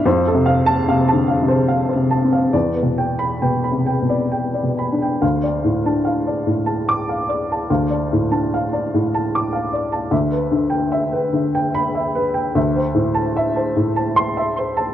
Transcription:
<<
  \new Staff \with { instrumentName = "Upright piano" } { \time 3/4 \key d \dorian \tempo 4 = 73 << { r8. a''8 r4. r16 | r8. b''8 r4. r16 | r2 d'''8 r8 | r2. |
r2 b''8 r8 | r2 c'''8 r8 | } \\ { c''16 a'16 f''8 f''16 a''16 f''16 c''16 f''16 c''16 a''16 f''16 | d''16 b'16 g''8 g''16 b''16 g''16 d''16 g''16 d''16 b''16 g''16 | f''16 d''16 a,16 a''16 f''16 d''16 a,16 a''8 f''16 d''16 a''16 | f''16 d''16 a,16 a''16 f''16 d''16 a,16 a''16 d'''16 f''16 d''16 a''16 |
e''16 b'16 d16 g''16 e''16 b'16 d16 g''8 e''16 b'16 g''16 | e''16 c''16 a,16 a''16 e''16 c''16 a,16 a''8 e''16 c''16 a''16 | } >> }
  \new Staff \with { instrumentName = "Upright piano" } { \clef bass \time 3/4 \key d \dorian \tuplet 3/2 { f,8 c4 c8 d8 c8~ c8 c8 c'8 } | \tuplet 3/2 { e,8 b,4 b,8 c8 b,8~ b,8 b,8 d'8 } | d,8. d'8 r4. r16 | d,8. d'8 r4. r16 |
d,2. | d,2. | }
>>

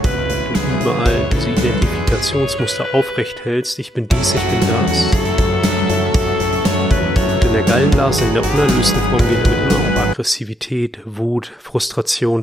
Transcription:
<<
  \new Staff \with { instrumentName = "Analog synth pad" } { \time 4/4 \key e \mixolydian \tempo 4 = 118 << { <cis e'>2.~ <cis e'>8 r8 | r1 | \key fis \dorian <a' cis'''>1~ | <a' cis'''>2.~ <a' cis'''>8 <b' dis'''>8~ |
<b' dis'''>1 | } \\ { <e b>1 | r1 | <e'' fis''>1~ | <e'' fis''>2.~ <e'' fis''>8 <fis'' gis''>8~ |
<fis'' gis''>1 | } >> }
  \new Staff \with { instrumentName = "Alto saxophone" } { \time 4/4 \key e \mixolydian b'4 gis'4 cis''8 a'4 gis'8~ | gis'8 cis''8 b'8 b'4 r4. | \key fis \dorian e'8 fis'4. a'2 | a'4 cis''8 b'8 cis''4. r8 |
fis'8 gis'4. b'2 | }
  \new Staff \with { instrumentName = "Grand piano" } { \time 4/4 \key e \mixolydian <gis cis' e' b'>8 <gis cis' e' b'>8 <gis cis' e' b'>8 <gis cis' e' b'>8 <gis cis' e' b'>8 <gis cis' e' b'>8 <gis cis' e' b'>8 <gis d' e'>8 | r1 | \key fis \dorian <fis a cis' e' a'>8 <fis a cis' e' a'>8 <fis a cis' e' a'>8 <fis a cis' e' a'>8 <fis a cis' e' a'>8 <fis a cis' e' a'>8 <fis a cis' e' a'>8 <fis a cis' e' a'>8 | <fis a cis' e' a'>8 <fis a cis' e' a'>8 <fis a cis' e' a'>8 <fis a cis' e' a'>8 <fis a cis' e' a'>8 <fis a cis' e' a'>8 <fis a cis' e' gis'>8 <fis gis b dis' gis'>8~ |
<fis gis b dis' gis'>8 <fis gis b dis' fis'>8 <fis gis b dis' gis'>8 <fis gis b dis' gis'>8 <fis gis b dis' gis'>8 <fis gis b dis' gis'>8 <fis gis b dis' gis'>8 <fis gis b dis' gis'>8 | }
  \new Staff \with { instrumentName = "Overdriven electric guitar" } { \clef bass \time 4/4 \key e \mixolydian r1 | r1 | \key fis \dorian <fis, cis fis>8 <cis fis>4. <fis, cis fis>2 | <fis, cis fis>8 <cis fis>4. <fis, cis fis>4. <gis, dis gis>8~ |
<gis, dis gis>8 <dis gis>4. <gis, dis gis>2 | }
  \new Staff \with { instrumentName = "Fretless electric bass" } { \clef bass \time 4/4 \key e \mixolydian cis,4 cis,8 cis8 cis,8 cis8 cis,8 e,8 | r1 | \key fis \dorian fis,8 fis,8 fis,8 e,8 fis,8 fis,8 fis,8 fis,8 | fis,8 fis,8 fis,8 e,8 fis,8 fis,8 fis,8 gis,,8~ |
gis,,8 gis,,8 gis,,8 gis,,8 gis,,8 gis,,8 gis,,8 gis,,8 | }
  \new DrumStaff \with { instrumentName = "Drums" } \drummode { \time 4/4 <hh bd>8 hh8 <hh sn>8 hh8 <hh bd>8 <hh bd>8 <hh sn>8 <hh bd>8 | <cymc bd>4 r4 r4 r4 | <cymc bd>8 hh16 hh16 <hh sn tamb>8 hh8 <hh bd>16 hh16 <hh bd>8 <hh sn tamb>8 hh8 | <hh bd>8 hh16 hh16 <hh sn tamb>8 <hh bd>8 <hh bd>16 hh16 <hh bd>8 <hh sn tamb>8 <hh bd>8 |
hh8 hh16 hh16 <hh sn tamb>8 hh8 <hh bd>16 hh16 <hh bd>8 <hh sn tamb>8 hh8 | }
>>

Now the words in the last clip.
du überall diese Identifikationsmuster aufrecht hältst, ich bin dies, ich bin das, und in der Gallenblase in der unerlösten Form gehen damit immer auch Aggressivität, Wut, Frustration,